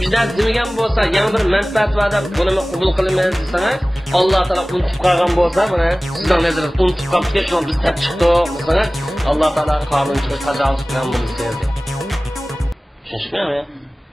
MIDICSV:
0, 0, Header, 1, 4, 480
1, 0, Start_track
1, 0, Tempo, 487805
1, 1838, Time_signature, 4, 2, 24, 8
1, 12520, End_track
2, 0, Start_track
2, 0, Title_t, "String section"
2, 0, Program_c, 0, 48
2, 7598, Note_on_c, 0, 71, 79
2, 12520, Note_off_c, 0, 71, 0
2, 12520, End_track
3, 0, Start_track
3, 0, Title_t, "Acid bass"
3, 0, Program_c, 1, 38
3, 53, Note_on_c, 1, 49, 104
3, 88, Note_off_c, 1, 49, 0
3, 158, Note_on_c, 1, 49, 97
3, 294, Note_on_c, 1, 56, 101
3, 309, Note_off_c, 1, 49, 0
3, 398, Note_on_c, 1, 49, 99
3, 413, Note_off_c, 1, 56, 0
3, 443, Note_off_c, 1, 49, 0
3, 534, Note_on_c, 1, 47, 96
3, 568, Note_off_c, 1, 47, 0
3, 638, Note_on_c, 1, 61, 75
3, 750, Note_off_c, 1, 61, 0
3, 773, Note_on_c, 1, 49, 75
3, 831, Note_off_c, 1, 49, 0
3, 878, Note_on_c, 1, 49, 79
3, 952, Note_off_c, 1, 49, 0
3, 1013, Note_on_c, 1, 49, 101
3, 1048, Note_off_c, 1, 49, 0
3, 1117, Note_on_c, 1, 49, 102
3, 1253, Note_on_c, 1, 56, 102
3, 1268, Note_off_c, 1, 49, 0
3, 1358, Note_on_c, 1, 49, 97
3, 1372, Note_off_c, 1, 56, 0
3, 1494, Note_on_c, 1, 61, 99
3, 1508, Note_off_c, 1, 49, 0
3, 1551, Note_off_c, 1, 61, 0
3, 1598, Note_on_c, 1, 61, 82
3, 1710, Note_off_c, 1, 61, 0
3, 1733, Note_on_c, 1, 49, 77
3, 1791, Note_off_c, 1, 49, 0
3, 1838, Note_on_c, 1, 49, 78
3, 1912, Note_off_c, 1, 49, 0
3, 1974, Note_on_c, 1, 49, 102
3, 2008, Note_off_c, 1, 49, 0
3, 2078, Note_on_c, 1, 49, 100
3, 2213, Note_on_c, 1, 56, 98
3, 2228, Note_off_c, 1, 49, 0
3, 2317, Note_on_c, 1, 49, 98
3, 2332, Note_off_c, 1, 56, 0
3, 2362, Note_off_c, 1, 49, 0
3, 2453, Note_on_c, 1, 47, 98
3, 2487, Note_off_c, 1, 47, 0
3, 2557, Note_on_c, 1, 61, 77
3, 2669, Note_off_c, 1, 61, 0
3, 2693, Note_on_c, 1, 49, 77
3, 2751, Note_off_c, 1, 49, 0
3, 2797, Note_on_c, 1, 49, 81
3, 2872, Note_off_c, 1, 49, 0
3, 2933, Note_on_c, 1, 49, 99
3, 2968, Note_off_c, 1, 49, 0
3, 3038, Note_on_c, 1, 49, 99
3, 3173, Note_on_c, 1, 56, 99
3, 3188, Note_off_c, 1, 49, 0
3, 3278, Note_on_c, 1, 49, 99
3, 3292, Note_off_c, 1, 56, 0
3, 3414, Note_on_c, 1, 61, 101
3, 3429, Note_off_c, 1, 49, 0
3, 3471, Note_off_c, 1, 61, 0
3, 3518, Note_on_c, 1, 61, 78
3, 3630, Note_off_c, 1, 61, 0
3, 3654, Note_on_c, 1, 49, 74
3, 3711, Note_off_c, 1, 49, 0
3, 3758, Note_on_c, 1, 49, 82
3, 3833, Note_off_c, 1, 49, 0
3, 3894, Note_on_c, 1, 49, 104
3, 3928, Note_off_c, 1, 49, 0
3, 3998, Note_on_c, 1, 49, 99
3, 4134, Note_on_c, 1, 56, 99
3, 4149, Note_off_c, 1, 49, 0
3, 4238, Note_on_c, 1, 49, 103
3, 4253, Note_off_c, 1, 56, 0
3, 4283, Note_off_c, 1, 49, 0
3, 4374, Note_on_c, 1, 47, 98
3, 4408, Note_off_c, 1, 47, 0
3, 4478, Note_on_c, 1, 61, 74
3, 4590, Note_off_c, 1, 61, 0
3, 4614, Note_on_c, 1, 49, 76
3, 4671, Note_off_c, 1, 49, 0
3, 4719, Note_on_c, 1, 49, 86
3, 4793, Note_off_c, 1, 49, 0
3, 4854, Note_on_c, 1, 49, 101
3, 4888, Note_off_c, 1, 49, 0
3, 4958, Note_on_c, 1, 49, 99
3, 5094, Note_on_c, 1, 56, 98
3, 5109, Note_off_c, 1, 49, 0
3, 5198, Note_on_c, 1, 49, 99
3, 5213, Note_off_c, 1, 56, 0
3, 5334, Note_on_c, 1, 61, 96
3, 5349, Note_off_c, 1, 49, 0
3, 5391, Note_off_c, 1, 61, 0
3, 5438, Note_on_c, 1, 61, 79
3, 5550, Note_off_c, 1, 61, 0
3, 5574, Note_on_c, 1, 49, 76
3, 5631, Note_off_c, 1, 49, 0
3, 5679, Note_on_c, 1, 49, 84
3, 5753, Note_off_c, 1, 49, 0
3, 5814, Note_on_c, 1, 49, 100
3, 5848, Note_off_c, 1, 49, 0
3, 5918, Note_on_c, 1, 49, 99
3, 6054, Note_on_c, 1, 56, 99
3, 6069, Note_off_c, 1, 49, 0
3, 6159, Note_on_c, 1, 49, 100
3, 6173, Note_off_c, 1, 56, 0
3, 6203, Note_off_c, 1, 49, 0
3, 6294, Note_on_c, 1, 47, 99
3, 6328, Note_off_c, 1, 47, 0
3, 6399, Note_on_c, 1, 61, 78
3, 6510, Note_off_c, 1, 61, 0
3, 6535, Note_on_c, 1, 49, 76
3, 6591, Note_off_c, 1, 49, 0
3, 6639, Note_on_c, 1, 49, 84
3, 6713, Note_off_c, 1, 49, 0
3, 6774, Note_on_c, 1, 49, 105
3, 6808, Note_off_c, 1, 49, 0
3, 6879, Note_on_c, 1, 49, 96
3, 7014, Note_on_c, 1, 56, 104
3, 7029, Note_off_c, 1, 49, 0
3, 7118, Note_on_c, 1, 49, 99
3, 7133, Note_off_c, 1, 56, 0
3, 7254, Note_on_c, 1, 61, 102
3, 7269, Note_off_c, 1, 49, 0
3, 7311, Note_off_c, 1, 61, 0
3, 7359, Note_on_c, 1, 61, 82
3, 7470, Note_off_c, 1, 61, 0
3, 7494, Note_on_c, 1, 49, 76
3, 7551, Note_off_c, 1, 49, 0
3, 7598, Note_on_c, 1, 49, 84
3, 7673, Note_off_c, 1, 49, 0
3, 7734, Note_on_c, 1, 49, 100
3, 7768, Note_off_c, 1, 49, 0
3, 7838, Note_on_c, 1, 49, 97
3, 7974, Note_on_c, 1, 56, 99
3, 7988, Note_off_c, 1, 49, 0
3, 8078, Note_on_c, 1, 49, 102
3, 8093, Note_off_c, 1, 56, 0
3, 8123, Note_off_c, 1, 49, 0
3, 8213, Note_on_c, 1, 47, 103
3, 8248, Note_off_c, 1, 47, 0
3, 8317, Note_on_c, 1, 61, 74
3, 8429, Note_off_c, 1, 61, 0
3, 8454, Note_on_c, 1, 49, 76
3, 8511, Note_off_c, 1, 49, 0
3, 8557, Note_on_c, 1, 49, 79
3, 8632, Note_off_c, 1, 49, 0
3, 8693, Note_on_c, 1, 49, 104
3, 8728, Note_off_c, 1, 49, 0
3, 8798, Note_on_c, 1, 49, 100
3, 8934, Note_on_c, 1, 56, 102
3, 8948, Note_off_c, 1, 49, 0
3, 9038, Note_on_c, 1, 49, 97
3, 9053, Note_off_c, 1, 56, 0
3, 9174, Note_on_c, 1, 61, 98
3, 9188, Note_off_c, 1, 49, 0
3, 9231, Note_off_c, 1, 61, 0
3, 9278, Note_on_c, 1, 61, 82
3, 9390, Note_off_c, 1, 61, 0
3, 9414, Note_on_c, 1, 49, 75
3, 9471, Note_off_c, 1, 49, 0
3, 9518, Note_on_c, 1, 49, 83
3, 9592, Note_off_c, 1, 49, 0
3, 9653, Note_on_c, 1, 49, 102
3, 9688, Note_off_c, 1, 49, 0
3, 9758, Note_on_c, 1, 49, 104
3, 9893, Note_on_c, 1, 56, 97
3, 9908, Note_off_c, 1, 49, 0
3, 9998, Note_on_c, 1, 49, 98
3, 10012, Note_off_c, 1, 56, 0
3, 10043, Note_off_c, 1, 49, 0
3, 10133, Note_on_c, 1, 47, 97
3, 10168, Note_off_c, 1, 47, 0
3, 10238, Note_on_c, 1, 61, 77
3, 10350, Note_off_c, 1, 61, 0
3, 10374, Note_on_c, 1, 49, 73
3, 10431, Note_off_c, 1, 49, 0
3, 10478, Note_on_c, 1, 49, 85
3, 10553, Note_off_c, 1, 49, 0
3, 10613, Note_on_c, 1, 49, 105
3, 10648, Note_off_c, 1, 49, 0
3, 10717, Note_on_c, 1, 49, 99
3, 10853, Note_on_c, 1, 56, 98
3, 10868, Note_off_c, 1, 49, 0
3, 10958, Note_on_c, 1, 49, 98
3, 10972, Note_off_c, 1, 56, 0
3, 11094, Note_on_c, 1, 61, 102
3, 11108, Note_off_c, 1, 49, 0
3, 11151, Note_off_c, 1, 61, 0
3, 11198, Note_on_c, 1, 61, 81
3, 11310, Note_off_c, 1, 61, 0
3, 11333, Note_on_c, 1, 49, 75
3, 11391, Note_off_c, 1, 49, 0
3, 11438, Note_on_c, 1, 49, 82
3, 11512, Note_off_c, 1, 49, 0
3, 11573, Note_on_c, 1, 49, 104
3, 11608, Note_off_c, 1, 49, 0
3, 11677, Note_on_c, 1, 49, 97
3, 11813, Note_on_c, 1, 56, 102
3, 11828, Note_off_c, 1, 49, 0
3, 11917, Note_on_c, 1, 49, 102
3, 11932, Note_off_c, 1, 56, 0
3, 11962, Note_off_c, 1, 49, 0
3, 12053, Note_on_c, 1, 47, 95
3, 12088, Note_off_c, 1, 47, 0
3, 12157, Note_on_c, 1, 61, 76
3, 12269, Note_off_c, 1, 61, 0
3, 12293, Note_on_c, 1, 49, 77
3, 12351, Note_off_c, 1, 49, 0
3, 12398, Note_on_c, 1, 49, 82
3, 12472, Note_off_c, 1, 49, 0
3, 12520, End_track
4, 0, Start_track
4, 0, Title_t, "Drums"
4, 54, Note_on_c, 9, 42, 36
4, 152, Note_off_c, 9, 42, 0
4, 158, Note_on_c, 9, 46, 101
4, 256, Note_off_c, 9, 46, 0
4, 294, Note_on_c, 9, 37, 70
4, 294, Note_on_c, 9, 42, 62
4, 392, Note_off_c, 9, 37, 0
4, 392, Note_off_c, 9, 42, 0
4, 398, Note_on_c, 9, 36, 118
4, 398, Note_on_c, 9, 39, 116
4, 496, Note_off_c, 9, 36, 0
4, 497, Note_off_c, 9, 39, 0
4, 534, Note_on_c, 9, 42, 52
4, 632, Note_off_c, 9, 42, 0
4, 638, Note_on_c, 9, 46, 106
4, 737, Note_off_c, 9, 46, 0
4, 774, Note_on_c, 9, 37, 72
4, 774, Note_on_c, 9, 42, 66
4, 873, Note_off_c, 9, 37, 0
4, 873, Note_off_c, 9, 42, 0
4, 878, Note_on_c, 9, 36, 119
4, 976, Note_off_c, 9, 36, 0
4, 1014, Note_on_c, 9, 42, 51
4, 1112, Note_off_c, 9, 42, 0
4, 1118, Note_on_c, 9, 46, 101
4, 1217, Note_off_c, 9, 46, 0
4, 1254, Note_on_c, 9, 37, 74
4, 1254, Note_on_c, 9, 42, 67
4, 1352, Note_off_c, 9, 37, 0
4, 1352, Note_off_c, 9, 42, 0
4, 1357, Note_on_c, 9, 36, 124
4, 1358, Note_on_c, 9, 39, 115
4, 1456, Note_off_c, 9, 36, 0
4, 1457, Note_off_c, 9, 39, 0
4, 1598, Note_on_c, 9, 46, 104
4, 1697, Note_off_c, 9, 46, 0
4, 1733, Note_on_c, 9, 42, 68
4, 1832, Note_off_c, 9, 42, 0
4, 1837, Note_on_c, 9, 36, 116
4, 1936, Note_off_c, 9, 36, 0
4, 1974, Note_on_c, 9, 42, 36
4, 2072, Note_off_c, 9, 42, 0
4, 2078, Note_on_c, 9, 46, 107
4, 2177, Note_off_c, 9, 46, 0
4, 2214, Note_on_c, 9, 37, 72
4, 2214, Note_on_c, 9, 42, 62
4, 2312, Note_off_c, 9, 37, 0
4, 2312, Note_off_c, 9, 42, 0
4, 2318, Note_on_c, 9, 36, 123
4, 2318, Note_on_c, 9, 39, 114
4, 2416, Note_off_c, 9, 36, 0
4, 2417, Note_off_c, 9, 39, 0
4, 2454, Note_on_c, 9, 46, 61
4, 2552, Note_off_c, 9, 46, 0
4, 2558, Note_on_c, 9, 46, 108
4, 2657, Note_off_c, 9, 46, 0
4, 2694, Note_on_c, 9, 37, 76
4, 2694, Note_on_c, 9, 42, 64
4, 2792, Note_off_c, 9, 37, 0
4, 2792, Note_off_c, 9, 42, 0
4, 2798, Note_on_c, 9, 36, 122
4, 2896, Note_off_c, 9, 36, 0
4, 2934, Note_on_c, 9, 42, 50
4, 3032, Note_off_c, 9, 42, 0
4, 3038, Note_on_c, 9, 37, 59
4, 3038, Note_on_c, 9, 46, 107
4, 3137, Note_off_c, 9, 37, 0
4, 3137, Note_off_c, 9, 46, 0
4, 3174, Note_on_c, 9, 42, 65
4, 3272, Note_off_c, 9, 42, 0
4, 3278, Note_on_c, 9, 36, 127
4, 3278, Note_on_c, 9, 39, 127
4, 3376, Note_off_c, 9, 36, 0
4, 3376, Note_off_c, 9, 39, 0
4, 3414, Note_on_c, 9, 39, 39
4, 3414, Note_on_c, 9, 42, 38
4, 3512, Note_off_c, 9, 39, 0
4, 3512, Note_off_c, 9, 42, 0
4, 3518, Note_on_c, 9, 46, 107
4, 3617, Note_off_c, 9, 46, 0
4, 3654, Note_on_c, 9, 42, 67
4, 3752, Note_off_c, 9, 42, 0
4, 3758, Note_on_c, 9, 36, 120
4, 3856, Note_off_c, 9, 36, 0
4, 3894, Note_on_c, 9, 42, 34
4, 3992, Note_off_c, 9, 42, 0
4, 3998, Note_on_c, 9, 46, 104
4, 4097, Note_off_c, 9, 46, 0
4, 4134, Note_on_c, 9, 37, 77
4, 4134, Note_on_c, 9, 42, 59
4, 4232, Note_off_c, 9, 37, 0
4, 4232, Note_off_c, 9, 42, 0
4, 4238, Note_on_c, 9, 36, 126
4, 4239, Note_on_c, 9, 39, 112
4, 4336, Note_off_c, 9, 36, 0
4, 4337, Note_off_c, 9, 39, 0
4, 4374, Note_on_c, 9, 42, 52
4, 4473, Note_off_c, 9, 42, 0
4, 4479, Note_on_c, 9, 46, 113
4, 4577, Note_off_c, 9, 46, 0
4, 4615, Note_on_c, 9, 37, 76
4, 4615, Note_on_c, 9, 42, 61
4, 4713, Note_off_c, 9, 37, 0
4, 4713, Note_off_c, 9, 42, 0
4, 4718, Note_on_c, 9, 36, 121
4, 4817, Note_off_c, 9, 36, 0
4, 4855, Note_on_c, 9, 42, 48
4, 4953, Note_off_c, 9, 42, 0
4, 4959, Note_on_c, 9, 46, 106
4, 5057, Note_off_c, 9, 46, 0
4, 5095, Note_on_c, 9, 37, 78
4, 5095, Note_on_c, 9, 42, 63
4, 5193, Note_off_c, 9, 37, 0
4, 5193, Note_off_c, 9, 42, 0
4, 5198, Note_on_c, 9, 36, 127
4, 5199, Note_on_c, 9, 39, 116
4, 5297, Note_off_c, 9, 36, 0
4, 5298, Note_off_c, 9, 39, 0
4, 5439, Note_on_c, 9, 46, 112
4, 5537, Note_off_c, 9, 46, 0
4, 5574, Note_on_c, 9, 42, 66
4, 5673, Note_off_c, 9, 42, 0
4, 5678, Note_on_c, 9, 36, 120
4, 5776, Note_off_c, 9, 36, 0
4, 5814, Note_on_c, 9, 42, 33
4, 5913, Note_off_c, 9, 42, 0
4, 5919, Note_on_c, 9, 46, 104
4, 6017, Note_off_c, 9, 46, 0
4, 6054, Note_on_c, 9, 37, 79
4, 6054, Note_on_c, 9, 42, 59
4, 6152, Note_off_c, 9, 37, 0
4, 6152, Note_off_c, 9, 42, 0
4, 6158, Note_on_c, 9, 36, 127
4, 6158, Note_on_c, 9, 39, 117
4, 6256, Note_off_c, 9, 36, 0
4, 6257, Note_off_c, 9, 39, 0
4, 6294, Note_on_c, 9, 46, 64
4, 6392, Note_off_c, 9, 46, 0
4, 6398, Note_on_c, 9, 46, 114
4, 6496, Note_off_c, 9, 46, 0
4, 6534, Note_on_c, 9, 37, 79
4, 6534, Note_on_c, 9, 42, 59
4, 6632, Note_off_c, 9, 37, 0
4, 6632, Note_off_c, 9, 42, 0
4, 6638, Note_on_c, 9, 36, 119
4, 6736, Note_off_c, 9, 36, 0
4, 6774, Note_on_c, 9, 42, 47
4, 6872, Note_off_c, 9, 42, 0
4, 6878, Note_on_c, 9, 37, 63
4, 6878, Note_on_c, 9, 46, 106
4, 6977, Note_off_c, 9, 37, 0
4, 6977, Note_off_c, 9, 46, 0
4, 7014, Note_on_c, 9, 42, 63
4, 7112, Note_off_c, 9, 42, 0
4, 7118, Note_on_c, 9, 36, 127
4, 7118, Note_on_c, 9, 39, 114
4, 7216, Note_off_c, 9, 36, 0
4, 7217, Note_off_c, 9, 39, 0
4, 7254, Note_on_c, 9, 39, 38
4, 7254, Note_on_c, 9, 42, 37
4, 7352, Note_off_c, 9, 42, 0
4, 7353, Note_off_c, 9, 39, 0
4, 7358, Note_on_c, 9, 46, 108
4, 7457, Note_off_c, 9, 46, 0
4, 7494, Note_on_c, 9, 42, 63
4, 7593, Note_off_c, 9, 42, 0
4, 7598, Note_on_c, 9, 36, 116
4, 7603, Note_on_c, 9, 69, 44
4, 7696, Note_off_c, 9, 36, 0
4, 7701, Note_off_c, 9, 69, 0
4, 7734, Note_on_c, 9, 42, 34
4, 7738, Note_on_c, 9, 69, 30
4, 7833, Note_off_c, 9, 42, 0
4, 7837, Note_off_c, 9, 69, 0
4, 7839, Note_on_c, 9, 46, 101
4, 7843, Note_on_c, 9, 69, 74
4, 7937, Note_off_c, 9, 46, 0
4, 7941, Note_off_c, 9, 69, 0
4, 7974, Note_on_c, 9, 37, 77
4, 7974, Note_on_c, 9, 42, 60
4, 7978, Note_on_c, 9, 69, 32
4, 8073, Note_off_c, 9, 37, 0
4, 8073, Note_off_c, 9, 42, 0
4, 8077, Note_off_c, 9, 69, 0
4, 8078, Note_on_c, 9, 36, 116
4, 8079, Note_on_c, 9, 39, 109
4, 8082, Note_on_c, 9, 69, 43
4, 8176, Note_off_c, 9, 36, 0
4, 8177, Note_off_c, 9, 39, 0
4, 8181, Note_off_c, 9, 69, 0
4, 8214, Note_on_c, 9, 42, 52
4, 8218, Note_on_c, 9, 69, 31
4, 8313, Note_off_c, 9, 42, 0
4, 8317, Note_off_c, 9, 69, 0
4, 8319, Note_on_c, 9, 46, 108
4, 8323, Note_on_c, 9, 69, 76
4, 8417, Note_off_c, 9, 46, 0
4, 8421, Note_off_c, 9, 69, 0
4, 8454, Note_on_c, 9, 37, 80
4, 8454, Note_on_c, 9, 42, 61
4, 8458, Note_on_c, 9, 69, 32
4, 8553, Note_off_c, 9, 37, 0
4, 8553, Note_off_c, 9, 42, 0
4, 8557, Note_off_c, 9, 69, 0
4, 8558, Note_on_c, 9, 36, 116
4, 8563, Note_on_c, 9, 69, 45
4, 8656, Note_off_c, 9, 36, 0
4, 8661, Note_off_c, 9, 69, 0
4, 8695, Note_on_c, 9, 42, 48
4, 8699, Note_on_c, 9, 69, 29
4, 8793, Note_off_c, 9, 42, 0
4, 8797, Note_off_c, 9, 69, 0
4, 8799, Note_on_c, 9, 46, 103
4, 8803, Note_on_c, 9, 69, 76
4, 8897, Note_off_c, 9, 46, 0
4, 8901, Note_off_c, 9, 69, 0
4, 8935, Note_on_c, 9, 37, 82
4, 8935, Note_on_c, 9, 42, 65
4, 8939, Note_on_c, 9, 69, 32
4, 9033, Note_off_c, 9, 37, 0
4, 9033, Note_off_c, 9, 42, 0
4, 9037, Note_off_c, 9, 69, 0
4, 9038, Note_on_c, 9, 36, 122
4, 9039, Note_on_c, 9, 39, 112
4, 9043, Note_on_c, 9, 69, 44
4, 9136, Note_off_c, 9, 36, 0
4, 9138, Note_off_c, 9, 39, 0
4, 9141, Note_off_c, 9, 69, 0
4, 9179, Note_on_c, 9, 69, 33
4, 9277, Note_off_c, 9, 69, 0
4, 9279, Note_on_c, 9, 46, 104
4, 9282, Note_on_c, 9, 69, 78
4, 9377, Note_off_c, 9, 46, 0
4, 9381, Note_off_c, 9, 69, 0
4, 9414, Note_on_c, 9, 42, 63
4, 9418, Note_on_c, 9, 69, 35
4, 9513, Note_off_c, 9, 42, 0
4, 9517, Note_off_c, 9, 69, 0
4, 9518, Note_on_c, 9, 36, 111
4, 9522, Note_on_c, 9, 69, 44
4, 9616, Note_off_c, 9, 36, 0
4, 9621, Note_off_c, 9, 69, 0
4, 9654, Note_on_c, 9, 42, 34
4, 9658, Note_on_c, 9, 69, 31
4, 9753, Note_off_c, 9, 42, 0
4, 9757, Note_off_c, 9, 69, 0
4, 9758, Note_on_c, 9, 46, 96
4, 9762, Note_on_c, 9, 69, 78
4, 9857, Note_off_c, 9, 46, 0
4, 9861, Note_off_c, 9, 69, 0
4, 9894, Note_on_c, 9, 37, 75
4, 9894, Note_on_c, 9, 42, 62
4, 9898, Note_on_c, 9, 69, 33
4, 9993, Note_off_c, 9, 37, 0
4, 9993, Note_off_c, 9, 42, 0
4, 9997, Note_off_c, 9, 69, 0
4, 9998, Note_on_c, 9, 36, 116
4, 9999, Note_on_c, 9, 39, 108
4, 10002, Note_on_c, 9, 69, 46
4, 10096, Note_off_c, 9, 36, 0
4, 10097, Note_off_c, 9, 39, 0
4, 10101, Note_off_c, 9, 69, 0
4, 10134, Note_on_c, 9, 46, 59
4, 10138, Note_on_c, 9, 69, 33
4, 10232, Note_off_c, 9, 46, 0
4, 10236, Note_off_c, 9, 69, 0
4, 10238, Note_on_c, 9, 46, 101
4, 10242, Note_on_c, 9, 69, 84
4, 10337, Note_off_c, 9, 46, 0
4, 10341, Note_off_c, 9, 69, 0
4, 10374, Note_on_c, 9, 37, 76
4, 10374, Note_on_c, 9, 42, 66
4, 10378, Note_on_c, 9, 69, 34
4, 10472, Note_off_c, 9, 37, 0
4, 10472, Note_off_c, 9, 42, 0
4, 10476, Note_off_c, 9, 69, 0
4, 10478, Note_on_c, 9, 36, 109
4, 10482, Note_on_c, 9, 69, 46
4, 10576, Note_off_c, 9, 36, 0
4, 10580, Note_off_c, 9, 69, 0
4, 10614, Note_on_c, 9, 42, 49
4, 10618, Note_on_c, 9, 69, 30
4, 10712, Note_off_c, 9, 42, 0
4, 10716, Note_off_c, 9, 69, 0
4, 10718, Note_on_c, 9, 37, 61
4, 10718, Note_on_c, 9, 46, 95
4, 10722, Note_on_c, 9, 69, 79
4, 10816, Note_off_c, 9, 37, 0
4, 10816, Note_off_c, 9, 46, 0
4, 10820, Note_off_c, 9, 69, 0
4, 10854, Note_on_c, 9, 42, 66
4, 10858, Note_on_c, 9, 69, 35
4, 10952, Note_off_c, 9, 42, 0
4, 10956, Note_off_c, 9, 69, 0
4, 10958, Note_on_c, 9, 36, 120
4, 10958, Note_on_c, 9, 39, 111
4, 10962, Note_on_c, 9, 69, 45
4, 11056, Note_off_c, 9, 36, 0
4, 11057, Note_off_c, 9, 39, 0
4, 11061, Note_off_c, 9, 69, 0
4, 11094, Note_on_c, 9, 39, 37
4, 11094, Note_on_c, 9, 42, 38
4, 11098, Note_on_c, 9, 69, 33
4, 11192, Note_off_c, 9, 39, 0
4, 11192, Note_off_c, 9, 42, 0
4, 11196, Note_off_c, 9, 69, 0
4, 11198, Note_on_c, 9, 46, 100
4, 11202, Note_on_c, 9, 69, 87
4, 11297, Note_off_c, 9, 46, 0
4, 11301, Note_off_c, 9, 69, 0
4, 11334, Note_on_c, 9, 42, 66
4, 11338, Note_on_c, 9, 69, 35
4, 11432, Note_off_c, 9, 42, 0
4, 11436, Note_off_c, 9, 69, 0
4, 11438, Note_on_c, 9, 36, 110
4, 11442, Note_on_c, 9, 69, 44
4, 11536, Note_off_c, 9, 36, 0
4, 11541, Note_off_c, 9, 69, 0
4, 11574, Note_on_c, 9, 42, 36
4, 11578, Note_on_c, 9, 69, 31
4, 11672, Note_off_c, 9, 42, 0
4, 11676, Note_off_c, 9, 69, 0
4, 11678, Note_on_c, 9, 46, 98
4, 11682, Note_on_c, 9, 69, 80
4, 11777, Note_off_c, 9, 46, 0
4, 11781, Note_off_c, 9, 69, 0
4, 11814, Note_on_c, 9, 37, 74
4, 11814, Note_on_c, 9, 42, 64
4, 11818, Note_on_c, 9, 69, 34
4, 11912, Note_off_c, 9, 37, 0
4, 11912, Note_off_c, 9, 42, 0
4, 11916, Note_off_c, 9, 69, 0
4, 11918, Note_on_c, 9, 36, 114
4, 11918, Note_on_c, 9, 39, 115
4, 11922, Note_on_c, 9, 69, 46
4, 12016, Note_off_c, 9, 36, 0
4, 12017, Note_off_c, 9, 39, 0
4, 12021, Note_off_c, 9, 69, 0
4, 12054, Note_on_c, 9, 42, 53
4, 12058, Note_on_c, 9, 69, 35
4, 12152, Note_off_c, 9, 42, 0
4, 12156, Note_off_c, 9, 69, 0
4, 12158, Note_on_c, 9, 46, 101
4, 12162, Note_on_c, 9, 69, 85
4, 12257, Note_off_c, 9, 46, 0
4, 12260, Note_off_c, 9, 69, 0
4, 12294, Note_on_c, 9, 37, 76
4, 12294, Note_on_c, 9, 42, 68
4, 12298, Note_on_c, 9, 69, 36
4, 12392, Note_off_c, 9, 37, 0
4, 12392, Note_off_c, 9, 42, 0
4, 12396, Note_off_c, 9, 69, 0
4, 12398, Note_on_c, 9, 36, 113
4, 12402, Note_on_c, 9, 69, 46
4, 12496, Note_off_c, 9, 36, 0
4, 12501, Note_off_c, 9, 69, 0
4, 12520, End_track
0, 0, End_of_file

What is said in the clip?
juda demagan bo'lsa yana bir manfaat va deb buni qubul qilmaymiz desangiz alloh taolo unutib bo'lsa buni sizni nazaringiz unutib qolibdi shuni biz tap chiqdik desangiz alloh taolo qonun chiqib tajovuz qilgan bo'lsangiz tushunishmayapmi